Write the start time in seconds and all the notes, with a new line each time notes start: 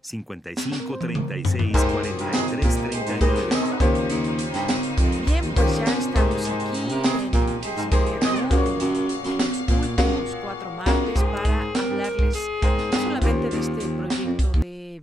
0.57 snare
0.72 snare
1.01 high tom
1.15 mid tom
1.45 floor tom
1.59 floor tom
1.74 G#2 C3 G#3 A#3 D#4 G4 G#4 C5, kick, crash, tambourine
1.89 closed hi-hat
2.03 closed hi-hat, tambourine
2.18 G2 A#3 G4 A#4, closed hi-hat
2.32 D#3 C4 G#4, snare, tambourine
2.48 closed hi-hat
2.62 A#2 A#3 G4 A#4, kick, closed hi-hat, tambourine
2.77 closed hi-hat
2.91 G#3 G4 C5, closed hi-hat, tambourine
3.06 G#2, closed hi-hat
3.20 G#3 A#3 D#4 G4 G#4 B4, kick, closed hi-hat, tambourine
3.28 C5
3.36 snare, closed hi-hat
3.50 C4 G#4 D#5, snare, tambourine
3.65 closed hi-hat
3.80 D#2 C#3 A#3 C#4 F4 G4 C5, kick, snare, closed hi-hat
3.95 closed hi-hat
4.10 D#2, closed hi-hat, tambourine
4.24 closed hi-hat
4.39 closed hi-hat, tambourine
4.53 G2, snare, closed hi-hat
4.68 snare, tambourine
4.83 closed hi-hat
4.97 F2, kick, closed hi-hat, tambourine
5.12 closed hi-hat
5.27 kick, closed hi-hat, tambourine
5.42 D#2, closed hi-hat
5.56 D#3 A#3 C#4 F4 G4 C5, kick, closed hi-hat, tambourine
5.71 snare, closed hi-hat
5.86 G#5, snare, tambourine
6.01 closed hi-hat
6.15 G#2 C3 G#3 A#3 D#4 G4 G#4 C5, kick, snare, closed hi-hat, tambourine
6.31 closed hi-hat
6.45 G#3 G4 C5, closed hi-hat, tambourine
6.60 closed hi-hat
6.74 closed hi-hat, tambourine
6.88 C3 A#3 G4 A#4, closed hi-hat
7.03 D#3 C4 G#4, snare, tambourine
7.19 closed hi-hat
7.33 A#2 A#3 G4 A#4, kick, closed hi-hat, tambourine
7.48 closed hi-hat
7.62 G#3 G4 C5, closed hi-hat, tambourine
7.77 G#2, closed hi-hat
7.91 G#3 A#3 D#4 G4 G#4 C5, kick, closed hi-hat, tambourine
8.06 closed hi-hat
8.21 C4 G#4 D#5, snare, tambourine
8.36 closed hi-hat
8.50 F#2 A#2 A#3 F4 F#4 G#4 C5 F5, kick, snare, closed hi-hat, tambourine
8.58 C#5
8.66 closed hi-hat
8.80 F#2, closed hi-hat, tambourine
8.95 closed hi-hat
9.09 closed hi-hat, tambourine
9.24 F#2, snare, closed hi-hat
9.39 snare, tambourine
9.54 closed hi-hat
9.68 A#2, kick, closed hi-hat, tambourine
9.83 closed hi-hat
9.97 F#2 A#3 F4 F#4 G#4 C#5 F5, kick, snare, crash
10.86 F#2 A#3 F4 F#4 G#4 C#5 A#5, kick, snare, crash
11.15 G#2 A#3 D#4 G#4 C5 G5, kick, closed hi-hat
11.45 G#2, kick, closed hi-hat
11.75 A#4, snare, closed hi-hat
11.89 G2
12.04 closed hi-hat
12.19 G#2, kick
12.33 G#4, closed hi-hat
12.62 G#2 A#3 D#4 G#4 C5 G5, kick, closed hi-hat
12.78 snare
12.92 G2, snare, closed hi-hat
13.16 E4
13.21 D#2 A#3 C#4 F4 G4 B4, kick, closed hi-hat
13.29 C5
13.51 D#2, closed hi-hat
13.80 D#2, closed hi-hat
14.10 snare, closed hi-hat
14.25 F2
14.39 kick, closed hi-hat
14.54 D#2, kick